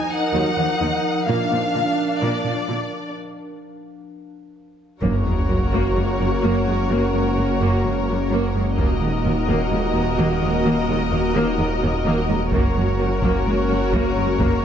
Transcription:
Already playing: ambient pad F3 D#4 A#4 D#5, viola section D#4, violin section G#5
0.12 violin section F#5
0.33 cello section D#2, viola section F#3
0.56 cello section D#2, viola section F3
0.80 cello section D#2, viola section D#3
1.27 cello section A#2, viola section A#3 D4, ambient pad D4 F5, violin section F5
1.51 cello section A#2, viola section F3
1.74 cello section A#2, viola section D3
2.20 cello section A#2, viola section A#3, violin section D5
2.44 cello section A#2, viola section F3
2.68 cello section A#2, viola section D3
5.01 detuned saw bass F#1, cello section F#2, viola section A#3 F#4, ambient pad A#3 C#4 A#4 F#5, violin section A#4 C#5, taiko, sub drop
5.25 cello section F#2, viola section G#3
5.48 cello section F#2, viola section A#3
5.72 cello section F#2, viola section A#3
5.95 cello section F#2, viola section G#3
6.19 cello section F#2, viola section A#3
6.43 cello section F#2, viola section A#3
6.67 cello section F#2, viola section G#3
6.90 cello section F#2, viola section A#3
7.13 cello section F#2, viola section G#3
7.37 cello section F#2, viola section A#3
7.61 cello section F#2, viola section A#3
7.84 cello section F#2, viola section G#3
8.08 cello section F#2, viola section A#3
8.30 cello section F#2, viola section A#3
8.54 cello section F#2, viola section G#3
8.77 detuned saw bass D#1, cello section D#2, ambient pad A#3 D#4 A#4 F#5, viola section A#3 F#4, violin section A#4 D#5, taiko
9.01 cello section D#2, viola section G#3
9.24 cello section D#2, viola section A#3
9.47 cello section D#2, viola section A#3, taiko
9.71 cello section D#2, viola section G#3
9.94 cello section D#2, viola section A#3
10.18 cello section D#2, viola section A#3
10.41 cello section D#2, viola section G#3
10.65 cello section D#2, viola section A#3
10.88 cello section D#2, viola section G#3
11.11 cello section D#2, viola section A#3
11.34 cello section D#2, viola section A#3
11.58 cello section D#2, viola section G#3
11.81 cello section D#2, viola section A#3
12.05 cello section D#2, viola section A#3
12.28 cello section D#2, viola section G#3
12.51 detuned saw bass F#1, cello section F#2, viola section A#3 F#4, ambient pad A#3 C#4 A#4 F#5, violin section A#4 C#5, taiko
12.76 cello section F#2, viola section G#3
12.99 cello section F#2, viola section A#3
13.22 cello section F#2, viola section A#3, taiko
13.46 cello section F#2, viola section G#3
13.69 cello section F#2, viola section A#3
13.93 cello section F#2, viola section A#3, taiko
14.17 cello section F#2, viola section G#3
14.40 cello section F#2, viola section A#3, taiko

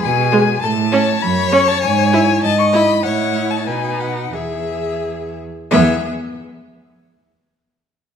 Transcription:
Already playing: violin G#4
0.02 cello B2, violin G#5
0.32 viola G#3
0.62 cello A2, violin A4 A5
0.92 viola C#4, violin C#5
1.22 cello F#2, violin B5
1.52 viola C#4, violin C#6
1.68 violin A5
1.82 cello G#2, violin G#5
2.13 viola E4
2.43 cello G#2, violin D#5 A5
2.59 violin C#6
2.73 viola E4, violin B5
3.03 cello A2, viola E4, violin C#5 F#5
3.51 violin A5
3.67 cello B2, viola D#4, violin B4 G#5
4.00 violin F#5
4.33 cello E2, viola G#4, violin G#4 E5
5.71 cello E2, viola B3, violin G#4 E5

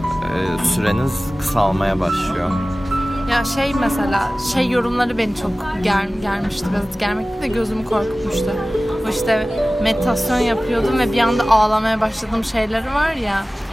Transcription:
Already playing: nylon-string guitar E2 G#3
0.03 nylon-string guitar B2, music box B5
0.45 nylon-string guitar G#3, music box A5
0.85 nylon-string guitar F#2, music box C#6
1.25 nylon-string guitar D3
1.48 music box D6
1.67 nylon-string guitar F#3
2.07 nylon-string guitar D4, music box E6
2.49 nylon-string guitar F#2, music box C#6
2.90 nylon-string guitar C#3, music box E6
3.31 nylon-string guitar A#3, music box C#6
3.71 nylon-string guitar C#4, music box C#6
4.14 nylon-string guitar B2, music box B5
4.54 nylon-string guitar F#3
4.95 nylon-string guitar D4
5.37 nylon-string guitar F#4
5.79 nylon-string guitar F#3
6.21 nylon-string guitar F#4
6.63 nylon-string guitar F#3 B4
7.06 nylon-string guitar F#4 F#5
7.48 nylon-string guitar B2, music box F#4
7.91 nylon-string guitar D4, music box A4
8.32 nylon-string guitar F#3, music box B4
8.74 nylon-string guitar D4, music box A4
9.15 nylon-string guitar B2, music box B4
9.51 music box E5
9.57 nylon-string guitar D4, music box D5
9.98 nylon-string guitar F#3, music box B4
10.39 nylon-string guitar D4, music box A4
10.80 nylon-string guitar C#3, music box G4
11.21 nylon-string guitar C#4, music box B4

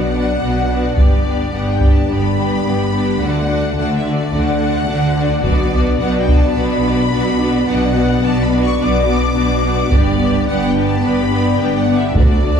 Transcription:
Already playing: double bass section B1, cello section B2, french horn section F#3 D4, viola section B3 D4, violin section F#4 D5 F#5
0.13 viola section B3 D4, violin section F#4 D5
0.40 double bass section B1, cello section B2, viola section B3 D4, violin section F#4 D5
0.68 viola section B3 D4, violin section F#4 D5
0.96 double bass section G1, cello section G2, french horn section G3 D4, viola section B3 D4, violin section G4 D5, taiko
1.25 viola section B3 D4, violin section G4 D5
1.53 double bass section G1, cello section G2, viola section B3 D4, violin section G4 D5 F#5
1.74 violin section G5
1.81 viola section B3 D4, violin section G4 D5, taiko
1.92 violin section A5
2.09 double bass section G1, cello section G2, viola section B3 D4, violin section G4 D5 B5
2.37 viola section B3 D4, violin section G4 D5
2.65 double bass section G1, cello section G2, viola section B3 D4, violin section G4 D5
2.92 viola section B3 D4, violin section G4 D5
3.20 double bass section D2, cello section D3, viola section A3 D4, french horn section A3, violin section F#4 D5 F#5
3.48 viola section A3 D4, violin section F#4 D5
3.76 double bass section D2, cello section D3, viola section A3 D4, violin section F#4 D5 F#5
3.95 violin section E5
4.04 viola section A3 D4, violin section F#4 D5
4.15 violin section D5
4.31 double bass section D2, cello section D3, viola section A3 D4, violin section F#4 D5 F#5
4.59 viola section A3 D4, violin section F#4 D5
4.87 double bass section D2, cello section D3, viola section A3 D4, violin section F#4 D5
5.15 viola section A3 D4, violin section F#4 D5
5.41 double bass section B1, cello section B2, french horn section B3 D4, viola section B3 D4, violin section F#4 D5, taiko
5.71 viola section B3 D4, violin section F#4 D5
5.99 double bass section B1, cello section B2, viola section B3 D4, violin section F#4 D5 F#5
6.19 violin section G5
6.28 viola section B3 D4, violin section F#4 D5, taiko
6.36 violin section A5
6.54 double bass section B1, cello section B2, viola section B3 D4, violin section F#4 D5 B5
6.83 viola section B3 D4, violin section F#4 D5
7.11 double bass section B1, cello section B2, viola section B3 D4, violin section F#4 D5
7.39 viola section B3 D4, violin section F#4 D5
7.66 double bass section B1, cello section B2, viola section B3 D4, violin section F#4 D5 F#5
7.94 viola section B3 D4, violin section F#4 D5
8.21 double bass section B1, cello section B2, viola section B3 D4, violin section F#4 D5 A5
8.44 violin section B5
8.50 viola section B3 D4, violin section F#4 D5
8.62 violin section C#6
8.78 double bass section B1, cello section B2, viola section B3 D4, violin section F#4 D5 D6
9.07 viola section B3 D4, violin section F#4 D5
9.35 double bass section B1, cello section B2, viola section B3 D4, violin section F#4 D5
9.63 viola section B3 D4, violin section F#4 D5
9.91 double bass section G1, cello section G2, french horn section B3 D4, viola section B3 D4, violin section G4 D5, taiko
10.19 viola section B3 D4, violin section G4 D5
10.48 double bass section G1, cello section G2, viola section B3 D4, violin section G4 D5 F#5
10.68 violin section G5
10.76 viola section B3 D4, violin section G4 D5
10.86 violin section A5
11.02 double bass section G1, cello section G2, viola section B3 D4, violin section G4 D5 B5
11.31 viola section B3 D4, violin section G4 D5
11.58 double bass section G1, cello section G2, viola section B3 D4, violin section G4 D5 G5
11.78 violin section F#5
11.88 viola section B3 D4, violin section G4 D5
11.97 violin section E5
12.15 double bass section D2, cello section D2, french horn section A3 F#4, viola section A3 D4, violin section F#4 D5, taiko
12.43 viola section A3 D4, violin section F#4 D5

